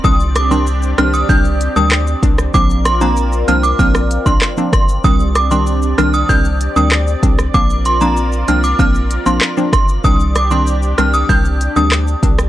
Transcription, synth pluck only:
X:1
M:4/4
L:1/16
Q:1/4=96
K:Cm
V:1 name="Synth pluck"
[E,G,CD]3 [E,G,CD]3 [E,G,CD]2 [E,G,CD] z2 [E,G,CD] z2 [E,G,CD] z | [F,B,CD]3 [F,B,CD]3 [F,B,CD]2 [F,B,CD] z2 [F,B,CD] z [F,B,CD] z2 | [E,G,CD]3 [E,G,CD]3 [E,G,CD]2 [E,G,CD] z2 [E,G,CD] z2 [E,G,CD] z | [F,B,CD]3 [F,B,CD]3 [F,B,CD]2 [F,B,CD] z2 [F,B,CD] z [F,B,CD] z2 |
[E,G,CD]3 [E,G,CD]3 [E,G,CD]2 [E,G,CD] z2 [E,G,CD] z2 [E,G,CD] z |]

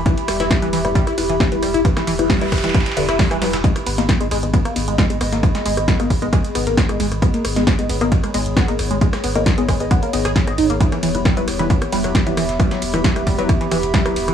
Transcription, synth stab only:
X:1
M:4/4
L:1/16
Q:1/4=134
K:G#m
V:1 name="Synth stab"
[=G,EB]2 z [G,EB] z [G,EB] z [G,EB] z2 [G,EB]2 z [G,EB] z2 | [=G,EB]2 z [G,EB] z [G,EB] z [G,EB] z2 [G,EB] z2 [G,EB] [G,EB]2 | [B,Gd]2 z [B,Gd] z [B,Gd] z [B,Gd] z2 [B,Gd]2 z [B,Gd] z2 | [B,Gd]2 z [B,Gd] z [B,Gd] z [B,Gd] z2 [B,Gd]2 z [B,Gd] z2 |
[B,Gd]2 z [B,Gd] z [B,Gd] z [B,Gd] z2 [B,Gd]2 z [B,Gd] z2 | [B,Gd]2 z [B,Gd] z [B,Gd] z [B,Gd] z2 [B,Gd]2 z [B,Gd] z2 | [=G,EB]2 z [G,EB] z [G,EB] z [G,EB] z2 [G,EB]2 z [G,EB] z2 | [=G,EB]2 z [G,EB] z [G,EB] z [G,EB] z2 [G,EB]2 z [G,EB] z2 |]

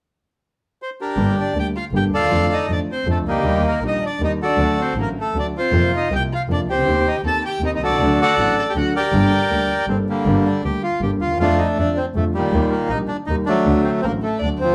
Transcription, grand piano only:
X:1
M:3/4
L:1/16
Q:1/4=158
K:Gm
V:1 name="Grand piano" clef=bass
z12 | [G,,,G,,D,G,B,G]2 z2 [D,,D,G,B,G]2 z2 [G,,,G,,D,G,B,G]2 z/2 D,,/2 E,,/2 =E,,/2 | [F,,D,F,A,F]2 z2 [F,,D,F,A,F]2 z2 [F,,D,F,A,F]2 z/2 C,,/2 ^C,,/2 D,,/2 | [E,,E,G,B,G]2 z2 [B,,,B,,E,G,B,G]2 z2 [E,,E,G,B,G]2 z2 |
[D,,D,^F,A,^F]2 z2 [A,,,A,,D,F,A,F]2 z2 [D,,D,F,A,F]2 z2 | [F,,C,F,B,F]2 z2 [C,,C,F,B,F]2 z2 [F,,C,F,B,F]2 z/2 C,,/2 ^C,,/2 D,,/2 | [E,,E,B,CG]2 z2 [E,,E,B,CG]2 z2 [E,,E,B,CG]2 z/2 =B,,,/2 C,,/2 ^C,,/2 | [D,,D,^F,A,DA]2 z2 [A,,,A,,F,A,DA]2 z2 [D,,D,F,A,DA]2 z2 |
[G,,,G,,G,B,DA]2 z2 [D,,D,G,B,DA]2 z2 [G,,,G,,G,B,DA]2 z2 | [G,,,G,,D,G,B,G]2 z2 [D,,D,G,B,G]2 z2 [G,,,G,,D,G,B,G]2 z/2 D,,/2 E,,/2 =E,,/2 | [F,,D,F,A,F]2 z2 [F,,D,F,A,F]2 z2 [F,,D,F,A,F]2 z2 | [E,,E,G,B,G]2 z2 [B,,,B,,E,G,B,G]2 z2 [E,,E,G,B,G]2 z2 |
[D,,D,^F,A,^F]2 z2 [A,,,A,,D,F,A,F]2 z2 [D,,D,F,A,F]2 z/2 D,,/2 E,,/2 z/2 |]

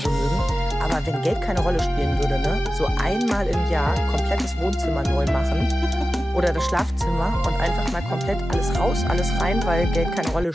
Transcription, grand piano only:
X:1
M:4/4
L:1/16
Q:1/4=138
K:Fm
V:1 name="Grand piano"
[Bb]3 [cc'] [Bb]2 [Aa]2 z2 [Gg]2 [Ff]2 [Gg]2 | [Ff]6 [Gg]2 [Aa]4 [Gg]4 | [Aa]3 [Bb] [Aa]2 [Gg]2 z2 [Ff]2 [=E=e]2 [Ff]2 | [=E=e]6 [Ff]2 [Gg]4 [cc']2 z2 |
[Bb]3 [cc'] [Bb]2 [Aa]2 z2 [Gg]2 [Ff]2 [Gg]2 | [Ff]6 [Gg]2 [Aa]4 [Gg]4 |]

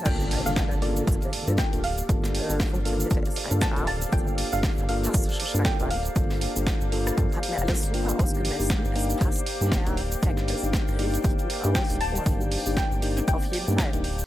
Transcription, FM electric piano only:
X:1
M:4/4
L:1/16
Q:"Swing 16ths" 1/4=118
K:Gm
V:1 name="FM electric piano"
[B,DFA]3 [B,DFA]3 [B,DFA]2 [B,DFA] z2 [B,DFA]2 [B,DFA] z2 | [B,DFA]3 [B,DFA]3 [B,DFA]2 [B,DFA] z2 [B,DFA]2 [B,DFA] z2 | [B,DFA]3 [B,DFA]3 [B,DFA]2 [B,DFA] z2 [B,DFA]2 [B,DFA] z2 | [B,DFA]3 [B,DFA]3 [B,DFA]2 [B,DFA] z3 [B,DFA] z [B,DFG]2 |
[B,DEG]3 [B,DEG]3 [B,DEG]2 [B,DEG] z2 [B,DEG]2 [B,DEG] z2 | [B,DEG]3 [B,DEG]3 [B,DEG]2 [B,DEG] z2 [B,DEG]2 [B,DEG] z2 | [B,DEG]3 [B,DEG]3 [B,DEG]2 [B,DEG] z2 [B,DEG]2 [B,DEG] z2 |]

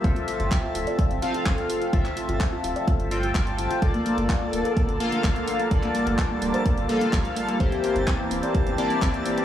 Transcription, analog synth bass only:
X:1
M:4/4
L:1/16
Q:1/4=127
K:F
V:1 name="Analog synth bass" clef=bass
G,,, z2 G,,, z2 D,,, z2 G,,, z2 G,,, z3 | G,,, z2 G,,, z2 D,,, z2 G,,,3 G,,,3 z | G,,, z2 G,,, z2 D,,, z2 G,,, z2 G,,, z3 | G,,, z2 G,,, z2 D,,, z2 G,,, z2 G,,, z3 |
G,,, z2 G,,, z2 D,,, z2 G,,, z2 G,,, z3 |]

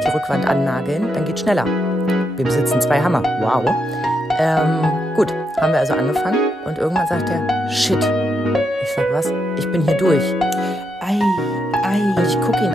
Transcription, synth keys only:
X:1
M:4/4
L:1/16
Q:"Swing 16ths" 1/4=113
K:G#m
V:1 name="Synth keys"
z2 [F,CEGB]4 z [F,CEGAB]4 z [F,CEGB]2 z [F,CEGB] | z2 [B,,CDFA]3 z [B,,CDFA]2 z [B,,CDFA]6 z | z2 [E,CFGB]4 z [E,CFGB] z4 [CDFA]2 z [CDFG] | z4 z [G,,A,B,DFA]4- [G,,A,B,DFA] z [G,,B,DFA]3 z [G,,B,DFA] |
z4 z [F,CEGB]4- [F,CEGB] z [F,CEGB]3 z [F,CEGB] | z4 z [B,,CDFA]4- [B,,CDFA] z [B,,CDFA]3 z [B,,C] |]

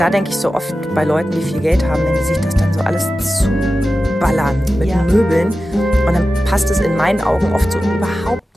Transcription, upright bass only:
X:1
M:4/4
L:1/8
Q:1/4=143
K:C
V:1 name="Upright bass" clef=bass
z8 | C,,3 G,, G,,4 | G,,,3 G,, C,,4 | F,,3 C,, C,,4 |
_B,,,3 F,, F,,4 |]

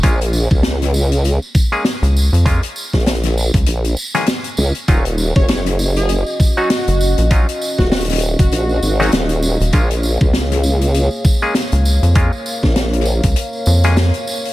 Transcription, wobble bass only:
X:1
M:4/4
L:1/16
Q:"Swing 16ths" 1/4=99
K:Bbphr
V:1 name="Wobble bass" clef=bass
B,,,3 D,,6 z6 z | z3 B,,,4 z B,,,2 z4 D,, z | E,,,3 G,,,6 z6 z | z3 E,,,4 z B,,,2 A,,,2 E,,,3 z |
B,,,3 D,,6 z6 z | z3 B,,,4 z8 z |]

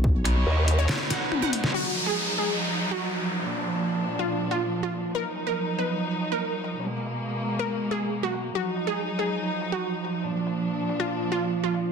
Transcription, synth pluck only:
X:1
M:4/4
L:1/16
Q:1/4=141
K:Ebm
V:1 name="Synth pluck"
z6 z ^c2 z ^f2 z f2 z | G2 z A2 z A2 z3 G2 z3 | z6 z F2 z F2 z F2 z | B2 z B2 z c2 z3 B2 z3 |
z6 z B2 z A2 z G2 z | G2 z A2 z A2 z3 G2 z3 | z6 z F2 z F2 z F2 z |]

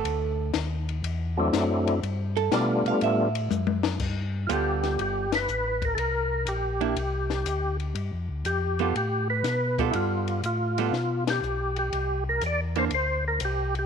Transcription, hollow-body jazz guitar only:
X:1
M:4/4
L:1/16
Q:"Swing" 1/4=121
K:Gmix
V:1 name="Hollow-body jazz guitar"
[A,A]4 z12 | z2 A2 d2 f2 e6- e z | z4 [G,B,FA]6 z6 | z6 [_B,DE]2 z8 |
z6 [G,B,FA]2 z6 [G,B,FA]2- | [G,B,FA]4 z2 [G,B,FA]2 z8 | z6 [E,_B,D]2 z8 |]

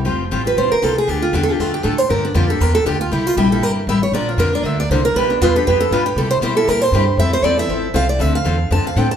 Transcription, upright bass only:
X:1
M:4/4
L:1/8
Q:"Swing" 1/4=236
K:F
V:1 name="Upright bass" clef=bass
F,,,2 A,,,2 B,,, z C,,2 | D,,2 E,,2 F,,2 A,,2 | G,,2 F,,2 E,,2 D,,2 | C,,2 B,,,2 G,,,2 A,,,2 |
B,,,2 F,,2 D,,2 C,,2 | =B,,,2 E,,2 F,,2 G,,2 | C,2 =B,,2 _B,,2 G,,2 | F,,2 E,,2 A,,,2 C,,2 |
[K:Dm] D,,2 E,,2 F,, z A,,2 |]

